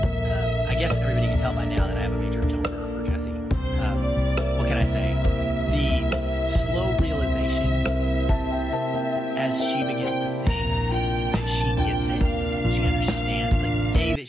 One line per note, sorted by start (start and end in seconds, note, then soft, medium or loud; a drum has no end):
0.00 0.64 A#1 loud
0.00 3.47 A#2 medium
0.00 1.75 A#2 medium
0.00 3.47 A#3 medium
0.00 0.11 C4 soft
0.00 3.47 D4 medium
0.00 0.45 A4 medium
0.00 2.21 E5 loud
0.00 kick medium
0.00 floor tom medium
0.24 1.11 A#3 soft
0.46 0.89 A4 soft
0.68 0.89 A#1 medium
0.68 1.53 D4 soft
0.90 1.73 A#1 medium
0.90 1.32 A4 medium
0.90 1.74 A4 soft
0.90 1.75 A#4 soft
0.90 1.75 D5 medium
0.90 cross-stick medium
1.11 1.98 A#3 soft
1.33 1.76 A4 medium
1.33 floor tom medium
1.55 2.41 D4 soft
1.76 3.47 A#1 medium
1.76 3.59 A#2 medium
1.76 2.61 A4 soft
1.76 2.18 A4 medium
1.76 2.61 A#4 soft
1.76 2.62 D5 soft
1.76 kick medium
1.76 floor tom medium
1.99 2.85 A#3 soft
2.19 2.62 A4 medium
2.42 3.28 D4 soft
2.42 floor tom medium
2.64 3.06 A4 medium
2.64 3.48 A4 soft
2.64 3.48 A#4 soft
2.64 3.48 D5 soft
2.64 cross-stick medium
2.86 3.72 A#3 soft
3.07 3.51 A4 soft
3.07 floor tom medium
3.29 3.59 D4 soft
3.51 4.12 C2 medium
3.51 5.23 C3 medium
3.51 10.43 C3 medium
3.51 6.95 A#3 medium
3.51 6.95 C4 medium
3.51 10.43 E4 medium
3.51 3.92 G4 medium
3.51 3.93 C5 medium
3.51 kick medium
3.51 floor tom medium
3.72 4.59 A#3 soft
3.94 4.37 G4 medium
3.94 4.79 D5 medium
4.16 4.77 C2 medium
4.16 5.01 E4 soft
4.37 4.80 G4 medium
4.37 5.22 A#4 soft
4.37 5.22 C5 soft
4.37 5.23 E5 soft
4.37 cross-stick medium
4.59 5.45 A#3 soft
4.81 5.64 C2 medium
4.81 5.24 G4 medium
4.81 9.61 E5 loud
4.81 floor tom medium
5.03 5.88 E4 soft
5.24 6.96 C3 medium
5.24 5.66 G4 medium
5.24 6.09 A#4 soft
5.24 6.09 C5 soft
5.24 6.09 E5 soft
5.24 kick medium
5.24 floor tom medium
5.45 6.32 A#3 medium
5.67 6.51 C2 medium
5.67 6.09 G4 medium
5.89 6.74 E4 soft
5.89 floor tom soft
6.10 6.53 G4 medium
6.10 6.96 A#4 soft
6.10 6.96 C5 soft
6.10 6.96 E5 soft
6.10 cross-stick medium
6.32 7.19 A#3 soft
6.54 6.96 A#1 medium
6.54 6.97 G4 medium
6.54 kick medium
6.54 floor tom medium
6.75 7.61 E4 soft
6.97 7.60 C2 medium
6.97 8.71 C3 medium
6.97 10.43 C4 medium
6.97 7.40 G4 medium
6.97 kick medium
6.97 floor tom medium
7.19 8.06 A#3 soft
7.41 7.83 G4 medium
7.62 7.84 C2 medium
7.62 8.48 E4 soft
7.84 8.68 C2 medium
7.84 8.27 G4 medium
7.84 8.70 A#4 soft
7.84 8.70 C5 soft
7.84 8.70 E5 medium
7.84 cross-stick loud
8.06 8.93 A#3 soft
8.28 8.71 G4 medium
8.28 8.49 A5 medium
8.28 kick medium
8.50 9.36 E4 soft
8.50 8.71 G5 medium
8.72 10.55 C3 medium
8.72 9.14 G4 medium
8.72 9.57 A#4 soft
8.72 9.57 C5 soft
8.72 9.57 E5 medium
8.72 8.93 A5 medium
8.93 9.81 A#3 medium
8.93 9.15 G5 medium
9.16 9.58 G4 medium
9.16 9.56 G5 medium
9.37 10.24 E4 medium
9.59 10.01 G4 medium
9.59 10.44 A#4 soft
9.59 10.01 C5 soft
9.59 10.44 E5 medium
9.59 10.01 G5 medium
9.81 11.34 A#3 medium
9.81 10.02 D5 medium
10.03 10.55 G4 medium
10.03 10.43 C5 medium
10.03 10.24 G5 medium
10.25 10.55 E4 soft
10.46 11.29 A#1 medium
10.46 14.15 C3 medium
10.46 14.15 A#3 medium
10.46 13.90 A#3 medium
10.46 14.15 D4 medium
10.46 10.88 A#5 loud
10.46 kick loud
10.46 floor tom medium
10.46 crash medium
10.91 11.77 D4 medium
10.91 11.75 F4 medium
10.91 11.34 G5 medium
11.34 12.60 A#1 medium
11.34 14.15 C4 medium
11.34 11.78 A5 loud
11.34 snare loud
11.77 12.63 D4 medium
11.77 12.63 F4 medium
11.77 12.21 G5 medium
11.77 floor tom medium
12.20 13.06 A#4 medium
12.20 13.07 A#4 medium
12.20 13.91 F5 medium
12.20 kick medium
12.20 floor tom medium
12.64 13.47 A#1 medium
12.64 13.50 D4 medium
12.64 13.50 F4 medium
12.85 floor tom medium
13.08 14.15 A#4 soft
13.08 14.15 A#4 medium
13.08 snare loud
13.51 13.91 A1 medium
13.51 14.15 D4 medium
13.51 14.15 F4 medium
13.51 kick medium
13.51 floor tom medium
13.95 14.15 A#1 loud
13.95 14.15 A#2 medium
13.95 14.15 A#3 medium
13.95 14.15 E5 loud
13.95 kick loud
13.95 floor tom loud